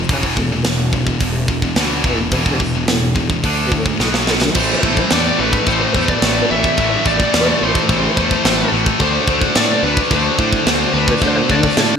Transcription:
0.09 picked electric bass E1, distorted electric guitar E2 B2 E3, kick, open hi-hat
0.23 kick
0.37 picked electric bass E1, distorted electric guitar E2 B2, kick
0.52 distorted electric guitar E2 B2
0.64 picked electric bass E1, distorted electric guitar E2 B2, snare, open hi-hat
0.93 distorted electric guitar E2 B2, kick
1.07 distorted electric guitar E2 B2, kick
1.20 picked electric bass E1, distorted electric guitar E2 B2, kick, open hi-hat
1.48 picked electric bass E1, distorted electric guitar E2 B2, kick
1.62 distorted electric guitar E2 B2, kick
1.76 picked electric bass D2, distorted electric guitar E2 B2 E3, snare, open hi-hat
2.04 picked electric bass E1, distorted electric guitar E2 B2 E3, kick
2.19 distorted electric guitar E2 B2
2.31 picked electric bass E1, distorted electric guitar E2 B2 E3, kick, open hi-hat
2.46 kick
2.60 picked electric bass E1, distorted electric guitar E2 B2, kick
2.75 distorted electric guitar E2 B2
2.88 picked electric bass E1, distorted electric guitar E2 B2, snare, open hi-hat
3.15 distorted electric guitar E2 B2, kick
3.30 distorted electric guitar E2 B2, kick
3.44 picked electric bass D2, distorted electric guitar D3 A3 D4, kick, open hi-hat
3.72 distorted electric guitar D3 A3, kick
3.86 distorted electric guitar D3 A3, kick
3.99 picked electric bass B1, distorted electric guitar B2 F#3 B3, snare
4.14 snare
4.27 distorted electric guitar B2 F#3 B3, snare
4.42 distorted electric guitar B2 F#3, snare
4.55 picked electric bass A1, distorted electric guitar A2 E3 A3, lead electric guitar C5, kick, crash, china
4.83 picked electric bass A1, distorted electric guitar A2 E3 A3, kick
4.97 kick
5.10 picked electric bass E2, distorted electric guitar A2 E3 A3, lead electric guitar D5, snare, china
5.39 picked electric bass A1, distorted electric guitar A2 E3 A3, lead electric guitar B4
5.53 kick
5.66 picked electric bass A1, distorted electric guitar A2 E3 A3, lead electric guitar C5, kick, china
5.94 picked electric bass E2, distorted electric guitar A2 E3 A3, kick
6.08 lead electric guitar D5, kick
6.22 picked electric bass A1, distorted electric guitar A2 E3 A3, snare, china
6.50 picked electric bass A1, distorted electric guitar A2 E3 A3, lead electric guitar E5
6.64 kick
6.77 picked electric bass A1, distorted electric guitar A2 E3 A3, kick, china
7.05 picked electric bass A1, distorted electric guitar A2 E3 A3, lead electric guitar D5, kick
7.20 kick
7.33 picked electric bass E2, distorted electric guitar A2 E3 A3, snare, china
7.60 picked electric bass A1, distorted electric guitar A2 E3 A3, lead electric guitar C5
7.75 kick
7.89 picked electric bass A1, distorted electric guitar A2 E3 A3, kick, china
8.17 picked electric bass E2, distorted electric guitar A2 E3 A3, kick
8.31 kick
8.44 picked electric bass A1, distorted electric guitar A2 E3 A3, snare, china
8.72 picked electric bass A1, distorted electric guitar A2 E3 A3
8.86 kick
9.00 picked electric bass D2, distorted electric guitar D3 A3 D4, lead electric guitar C5, kick, china
9.27 picked electric bass D2, distorted electric guitar D3 A3 D4, kick
9.41 kick
9.55 picked electric bass A2, distorted electric guitar D3 A3 D4, lead electric guitar D5, snare, china
9.83 picked electric bass D2, distorted electric guitar D3 A3 D4, lead electric guitar B4
9.97 kick
10.11 picked electric bass D2, distorted electric guitar D3 A3 D4, lead electric guitar C5, kick, china
10.39 picked electric bass A2, distorted electric guitar D3 A3 D4, kick
10.53 kick
10.66 picked electric bass D2, distorted electric guitar D3 A3 D4, snare, china
10.94 picked electric bass D2, distorted electric guitar D3 A3 D4, lead electric guitar B4
11.08 kick
11.21 picked electric bass D2, distorted electric guitar D3 A3 D4, lead electric guitar C5, kick, china
11.50 picked electric bass D2, distorted electric guitar D3 A3 D4, lead electric guitar D5, kick
11.63 kick
11.77 picked electric bass A2, distorted electric guitar D3 A3 D4, snare, china

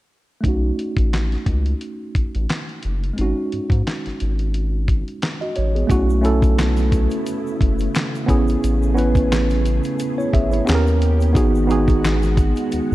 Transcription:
0.41 tine electric piano A3 C#4, kick
0.45 analog synth bass B1, tine electric piano D#4 F#4, closed hi-hat
0.79 closed hi-hat
0.97 analog synth bass A1, kick, closed hi-hat
1.13 snare, clap, closed hi-hat
1.32 snare, closed hi-hat
1.46 analog synth bass C#2, kick, closed hi-hat
1.66 closed hi-hat
1.81 closed hi-hat
2.15 analog synth bass A1, kick, closed hi-hat
2.35 analog synth bass A1, closed hi-hat
2.49 snare, clap, closed hi-hat
2.69 closed hi-hat
2.83 analog synth bass F#1, closed hi-hat
3.04 closed hi-hat
3.13 tine electric piano G#3 C4
3.18 analog synth bass G#1, tine electric piano D#4 F#4, closed hi-hat
3.23 tine electric piano C#4
3.52 analog synth bass G#2, closed hi-hat
3.70 analog synth bass G#2, kick, closed hi-hat
3.87 snare, clap, closed hi-hat
4.06 analog synth bass G#1, snare, closed hi-hat
4.20 analog synth bass G#1, closed hi-hat
4.39 closed hi-hat
4.54 closed hi-hat
4.88 kick, closed hi-hat
5.08 closed hi-hat
5.22 snare, clap, closed hi-hat
5.41 tine electric piano F#4 D#5, closed hi-hat
5.56 analog synth bass A1, tine electric piano C#5, closed hi-hat
5.75 tine electric piano B3 G#4, closed hi-hat
5.87 analog synth bass B1, string machine C#3 A3 B3 E4, tine electric piano A3 C#4 E4 F#4, kick, closed hi-hat, shaker
6.10 shaker
6.21 tine electric piano A3 C#4 E4, closed hi-hat, shaker
6.25 tine electric piano A4
6.42 kick, closed hi-hat, shaker
6.59 finger snap, snare, clap, closed hi-hat, shaker
6.77 snare, closed hi-hat, shaker
6.92 kick, closed hi-hat, shaker
7.10 closed hi-hat, shaker
7.26 closed hi-hat, shaker
7.47 shaker
7.61 analog synth bass F#1, kick, closed hi-hat
7.79 closed hi-hat, shaker
7.95 finger snap, snare, clap, closed hi-hat, shaker
8.15 closed hi-hat, shaker
8.26 analog synth bass A1, string machine A3 B3 G#4, tine electric piano B3 C#4 E4 G#4, kick, closed hi-hat, shaker
8.48 closed hi-hat, shaker
8.64 analog synth bass A1, closed hi-hat, shaker
8.83 shaker
8.94 tine electric piano B3 C#4 E4 B4, shaker
8.98 closed hi-hat
9.15 kick, closed hi-hat, shaker
9.32 finger snap, snare, clap, closed hi-hat, shaker
9.50 snare, closed hi-hat, shaker
9.66 closed hi-hat, shaker
9.84 closed hi-hat, shaker
9.99 closed hi-hat, shaker
10.18 tine electric piano E4 C#5, shaker
10.33 analog synth bass G#1, tine electric piano G#4 E5, kick, closed hi-hat
10.52 tine electric piano E4 C#5, closed hi-hat, shaker
10.65 string machine D#3 C#4 G4, tine electric piano B3 C#4 G4 G#4, finger snap, closed hi-hat, shaker
10.69 analog synth bass D#2, snare, clap
10.75 tine electric piano A#4
10.87 closed hi-hat, shaker
11.01 closed hi-hat, shaker
11.21 closed hi-hat, shaker
11.33 analog synth bass G#1, string machine G#3 F#4, tine electric piano B3 D#4 F#4 G#4, kick, closed hi-hat, shaker
11.55 shaker
11.67 tine electric piano B3 D#4 F#4, closed hi-hat, shaker
11.71 tine electric piano G#4
11.88 kick, closed hi-hat, shaker
12.05 finger snap, snare, clap, closed hi-hat, shaker
12.22 snare, closed hi-hat, shaker
12.37 kick, closed hi-hat, shaker
12.56 closed hi-hat, shaker
12.72 analog synth bass D#2, closed hi-hat, shaker

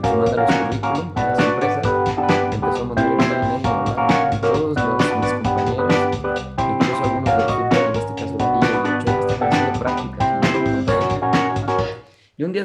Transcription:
0.03 tine electric piano A#3 C#4 F#4 A#4, kick, closed hi-hat
0.26 kick, closed hi-hat
0.37 fingered electric bass A#1, tine electric piano A#3 C#4 F#4 A#4
0.48 fingered electric bass A#1, clean electric guitar C#4 F#4 A#4 C#5, snare, closed hi-hat
0.72 fingered electric bass G#1, kick, closed hi-hat
0.83 tine electric piano A#3 C#4 F#4 A#4, closed hi-hat
0.94 fingered electric bass F#1, closed hi-hat
1.16 fingered electric bass B1, tine electric piano B3 D4 F#4 B4, kick, closed hi-hat
1.38 clean electric guitar D4 F#4 B4 D5, tine electric piano F#4 D5, snare, closed hi-hat
1.61 fingered electric bass G#1, clean electric guitar D4 F#4 B4 D5, tine electric piano A4 F#5, closed hi-hat
1.83 fingered electric bass G1, tine electric piano B3 D4 G4 B4, kick, closed hi-hat
2.06 kick, snare, closed hi-hat
2.17 fingered electric bass F#1, tine electric piano B3 D4 G4 A4
2.23 tine electric piano B4
2.29 fingered electric bass G1, clean electric guitar D4 G4 B4 D5, snare, closed hi-hat
2.52 fingered electric bass D2, kick, closed hi-hat
2.62 tine electric piano B3 D4 G4 B4
2.75 fingered electric bass C2, closed hi-hat
2.96 fingered electric bass C3, tine electric piano C4 E4 G4 C5, kick, closed hi-hat
3.19 fingered electric bass E2, clean electric guitar C4 E4 G4 C5, snare, closed hi-hat
3.30 tine electric piano C4 E4 G4 C5
3.42 fingered electric bass G#1, kick, open hi-hat
3.53 fingered electric bass G1
3.64 fingered electric bass F#1, tine electric piano A#3 C#4 F#4 A#4, kick, closed hi-hat
3.86 kick, closed hi-hat
3.97 fingered electric bass A#1, tine electric piano A#3 C#4 F#4 A#4
4.09 fingered electric bass A#1, clean electric guitar C#4 F#4 A#4 C#5, snare, closed hi-hat
4.32 fingered electric bass G#1, kick, closed hi-hat
4.42 tine electric piano A#3 C#4 F#4 A#4, snare, closed hi-hat
4.54 fingered electric bass F#1, kick, closed hi-hat
4.76 fingered electric bass B1, tine electric piano B3 D4 F#4 B4, kick, closed hi-hat
4.99 clean electric guitar D4 F#4 B4 D5, snare, closed hi-hat
5.10 fingered electric bass G1, tine electric piano B3 D4 F#4 B4
5.22 fingered electric bass G#1, clean electric guitar D4 F#4 B4 D5, kick, closed hi-hat
5.44 fingered electric bass G1, tine electric piano B3 D4 G4 B4, kick, closed hi-hat
5.57 snare
5.67 kick, closed hi-hat
5.78 fingered electric bass F#1, tine electric piano B3 D4 G4 B4
5.89 fingered electric bass G1, clean electric guitar D4 G4 B4 D5, snare, closed hi-hat
6.12 fingered electric bass D2, kick, closed hi-hat
6.24 tine electric piano B3 D4 G4 B4
6.36 fingered electric bass C2, closed hi-hat
6.58 fingered electric bass C3, tine electric piano C4 E4 G4 C5, kick, closed hi-hat
6.80 fingered electric bass E2, clean electric guitar C4 E4 G4 C5, snare, closed hi-hat
6.92 tine electric piano C4 E4 G4 C5
7.04 fingered electric bass G#1, kick, closed hi-hat
7.15 fingered electric bass G1
7.26 fingered electric bass F#1, tine electric piano A#3 C#4 F#4 A#4, kick, closed hi-hat
7.38 snare
7.48 tine electric piano F#4 D#5, kick, closed hi-hat
7.60 fingered electric bass A#1
7.71 fingered electric bass A#1, clean electric guitar C#4 F#4 A#4 C#5, tine electric piano F4 C#5, snare, closed hi-hat
7.94 fingered electric bass G#1, tine electric piano C#4 A#4, kick, closed hi-hat
8.17 fingered electric bass F#1, closed hi-hat
8.39 fingered electric bass B1, tine electric piano B3 D4 F#4 B4, kick, closed hi-hat
8.62 clean electric guitar D4 F#4 B4 D5, snare, closed hi-hat
8.73 tine electric piano B3 D4 F#4 B4, closed hi-hat
8.85 fingered electric bass G#1, clean electric guitar D4 F#4 B4 D5, closed hi-hat
9.07 fingered electric bass G1, tine electric piano B3 D4 G4 B4, kick, closed hi-hat
9.29 kick, snare, closed hi-hat
9.41 fingered electric bass F#1, tine electric piano B3 D4 G4 A4
9.52 fingered electric bass G1, clean electric guitar D4 G4 B4 D5, snare, closed hi-hat
9.74 fingered electric bass D2, kick, closed hi-hat
9.86 tine electric piano B3 D4 G4 B4, snare
9.97 fingered electric bass C2, closed hi-hat
10.20 fingered electric bass C3, tine electric piano C4 E4 G4 C5, kick, closed hi-hat
10.42 fingered electric bass E2, clean electric guitar C4 E4 G4 C5, snare, closed hi-hat
10.54 tine electric piano C4 E4 G4 C5, closed hi-hat
10.66 fingered electric bass G#1, kick, open hi-hat
10.88 fingered electric bass F#1, tine electric piano C#4 F#4 A#4 C#5, kick, closed hi-hat
11.00 snare
11.10 kick, closed hi-hat
11.22 fingered electric bass A#1, tine electric piano C#4 F#4 A#4 C#5
11.33 fingered electric bass A#1, clean electric guitar C#4 F#4 A#4 C#5, snare, closed hi-hat
11.56 fingered electric bass G#1, kick, closed hi-hat
11.67 tine electric piano C#4 F#4 A#4 C#5, snare, closed hi-hat
11.78 kick, crash

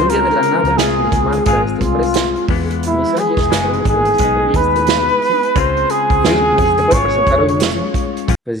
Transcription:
Already playing: picked electric bass C#2, clean electric guitar C#3 G#3 C4 F4, trumpet C5
0.09 trumpet A#4, closed hi-hat
0.31 closed hi-hat
0.43 closed hi-hat
0.64 picked electric bass C#2, closed hi-hat
0.78 picked electric bass C2, clean electric guitar G#3 C4 F4, trumpet G#4, snare, closed hi-hat
1.12 picked electric bass C#2, kick, closed hi-hat
1.32 closed hi-hat
1.46 picked electric bass G#1, clean electric guitar G#3 C4 F4, trumpet G#4, kick, closed hi-hat
1.80 picked electric bass C2, trumpet F4, kick, closed hi-hat
2.03 closed hi-hat
2.14 snare, closed hi-hat
2.36 closed hi-hat
2.48 picked electric bass E2, clean electric guitar E3 G#3 B3, kick, open hi-hat
2.71 closed hi-hat
2.83 trumpet E4, closed hi-hat
3.16 trumpet G#4, closed hi-hat
3.37 picked electric bass E1, kick, snare, closed hi-hat
3.50 picked electric bass F#1, clean electric guitar E3 G#3 B3 D#4, snare, closed hi-hat
3.73 closed hi-hat
3.85 picked electric bass G#1, trumpet G#4, kick, closed hi-hat
4.05 closed hi-hat
4.18 picked electric bass B1, clean electric guitar G#3 B3, kick, closed hi-hat
4.24 clean electric guitar D#4
4.54 picked electric bass D#2, trumpet B4, kick, closed hi-hat
4.76 closed hi-hat
4.87 snare, closed hi-hat
5.09 closed hi-hat
5.22 open hi-hat
5.43 closed hi-hat
5.55 picked electric bass C#2, clean electric guitar C#3 G#3 C4 F4, trumpet C5, kick, closed hi-hat
5.77 closed hi-hat
5.90 trumpet G#4, closed hi-hat
6.10 picked electric bass C#2, kick, closed hi-hat
6.24 picked electric bass D#2, clean electric guitar C#3 G#3 C4 F4, snare, closed hi-hat
6.58 picked electric bass F2, kick, closed hi-hat
6.78 closed hi-hat
6.90 picked electric bass G#1, clean electric guitar C#3 G#3, trumpet C#5, kick, closed hi-hat
6.97 clean electric guitar F4
7.27 picked electric bass F1, kick, closed hi-hat
7.48 closed hi-hat
7.60 snare, closed hi-hat
7.94 kick, closed hi-hat
8.17 closed hi-hat
8.28 picked electric bass A#1, clean electric guitar A#2 F3 G#3 C#4 F4, kick, closed hi-hat

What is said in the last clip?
un día de la nada me marca esta empresa y me dice, oye, es que queremos que vengas a entrevista y así. Sí. Fui, me dice, ¿te puedes presentar hoy mismo? Pues